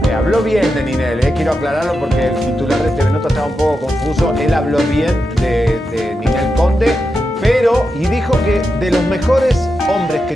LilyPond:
<<
  \new Staff \with { instrumentName = "Tine electric piano" } { \time 7/8 \key ees \lydian \tempo 4 = 102 << { r2. r8 | r2. r8 | r2. r8 | r2. r8 |
r2 r8 g''8 ees''8 | } \\ { <a d' g' c''>2.~ <a d' g' c''>8 | <a d' g' c''>2.~ <a d' g' c''>8 | <a d' g' a'>2.~ <a d' g' a'>8 | <a d' g' c''>2.~ <a d' g' c''>8 |
<a g' d'' ees''>2.~ <a g' d'' ees''>8 | } >> }
  \new Staff \with { instrumentName = "Grand piano" } { \time 7/8 \key ees \lydian ees'4 d'8 ees'8 f'8 ees'8 f'8 | f'4 f'8 a'8 bes'8 bes'8 g'8 | f'4 d'8 ees'8 f'8 ees'8 f'8 | g'4 g'8 a'8 bes'8 bes'8 g'8 |
ees'4 d'8 ees'8 f'8 ees'8 f'8 | }
  \new Staff \with { instrumentName = "Upright bass" } { \clef bass \time 7/8 \key ees \lydian ees,16 bes,,16 bes,,8. ees16 ees,16 r16 ees,8 r4 | bes,,16 f,16 g,,8. bes,,16 g,16 r16 d,16 r16 f,16 r16 bes,,8 | bes,,16 f,16 f,8. bes,16 bes,,16 r16 bes,,8 r4 | ees,16 bes,,16 c,8. ees,16 c16 r16 g,16 r16 bes,,16 r16 ees,8 |
ees,16 bes,,16 bes,,8. ees16 ees,16 r16 ees,8 r4 | }
  \new DrumStaff \with { instrumentName = "Drums" } \drummode { \time 7/8 <hh bd>8 hh8 <hh sn>8 hh8 <hh bd>8 hh8 hh8 | <hh bd>8 hh8 <hh sn>8 hh8 <hh bd>8 hh8 hh8 | <hh bd>8 <hh bd>8 <hh sn>8 hh8 <hh bd>8 <hh bd>8 <hh sn>8 | <hh bd>8 hh8 <hh sn>8 hh8 <hh bd>8 hh8 hh8 |
<hh bd>8 hh8 <hh sn>8 hh8 <hh bd>8 hh8 hh8 | }
>>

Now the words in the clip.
Eh, habló bien de Ninel, eh, quiero aclararlo porque el titular de TV Nota estaba un poco confuso. Él habló bien de, de Ninel Conde, pero, y dijo que de los mejores hombres que